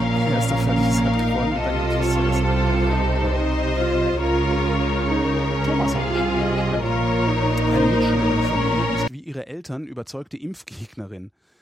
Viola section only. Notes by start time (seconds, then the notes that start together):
Already playing: C#4
0.69 C#4
1.12 D#4
1.57 F4
2.46 F4
2.90 D#4
3.35 D#4
3.79 F4
4.23 F4
5.10 D#4
5.53 C#4
5.96 F4
6.83 F4
7.27 D#4
8.56 C#4
9.01 D4